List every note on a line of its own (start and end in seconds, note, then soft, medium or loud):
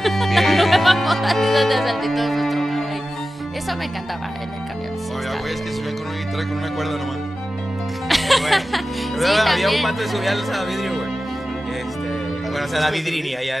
0.00 0.55 G2 medium
0.00 0.67 G4 loud
0.44 0.55 D4 medium
0.44 0.55 A#5 medium
0.66 1.96 A2 medium
0.66 1.29 C#4 medium
0.66 0.89 E4 loud
0.66 1.29 G5 medium
0.88 1.09 F4 loud
1.09 1.17 G4 loud
1.32 2.02 C#4 medium
1.32 1.78 A4 loud
1.32 2.01 G5 medium
1.76 2.01 E4 medium
1.99 3.16 D3 medium
1.99 3.16 D4 medium
1.99 3.18 D4 medium
1.99 2.64 F5 medium
2.69 2.93 F5 medium
2.92 3.15 A5 medium
3.16 3.24 A#5 medium
3.39 4.02 F2 soft
3.39 3.47 D4 soft
3.39 4.08 F4 soft
3.39 4.07 A5 soft
3.61 3.86 C4 soft
3.84 4.74 A#3 soft
4.06 4.74 E2 soft
4.06 4.72 G4 soft
4.06 4.27 A#5 soft
4.28 4.50 G5 soft
4.50 4.74 G5 soft
4.73 5.38 F2 soft
4.73 6.06 A3 soft
4.73 5.40 A4 soft
4.73 4.96 F5 soft
4.94 5.19 A5 soft
5.17 6.04 C6 soft
5.39 6.03 A2 soft
5.39 5.60 C5 soft
5.61 5.69 D5 soft
5.82 6.72 D5 soft
6.04 6.69 G2 medium
6.04 7.38 D4 soft
6.04 6.13 A#5 soft
6.27 6.35 F5 medium
6.49 7.35 F#5 soft
6.70 7.37 F#2 medium
6.70 6.92 C5 medium
6.92 7.00 A#4 medium
7.14 7.22 A4 medium
7.35 8.00 G2 medium
7.35 8.65 C4 medium
7.35 8.63 A#4 medium
7.35 7.44 G5 medium
7.57 7.65 E5 medium
7.79 7.87 F5 medium
8.00 8.64 E2 medium
8.00 8.09 G5 medium
8.22 8.30 G5 medium
8.44 8.52 A5 medium
8.65 9.32 D2 medium
8.65 9.32 B3 medium
8.65 8.73 B4 medium
8.65 9.96 B5 medium
8.87 9.08 B4 medium
9.09 9.97 B4 medium
9.31 9.94 E2 medium
9.31 9.54 G#3 medium
9.52 9.76 A3 medium
9.74 9.97 B3 medium
9.95 10.59 A2 medium
9.95 11.94 C4 medium
9.95 11.26 A4 medium
9.95 10.18 E5 medium
10.16 10.39 F5 medium
10.38 11.26 E5 medium
10.60 11.28 C2 medium
11.26 11.95 D2 medium
11.26 11.35 G4 medium
11.26 11.96 E5 medium
11.49 11.57 F4 medium
11.71 12.62 A4 medium
11.94 12.63 F2 medium
11.94 12.66 D4 medium
11.94 12.63 D5 medium
12.63 12.92 E2 medium
12.63 12.92 C4 soft
12.63 12.92 A4 soft
12.63 12.92 E5 soft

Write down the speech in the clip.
Bien. Nueva modalidad de asalto y todos nuestro varo ahí. Eso me encantaba en el camión. sí, Oiga, estaba güey, es que con una guitarra con una cuerda nomás. Había un vato que subía al a vidrio, güey. Este, ¿A la bueno, o sea, la vidrinia, ya.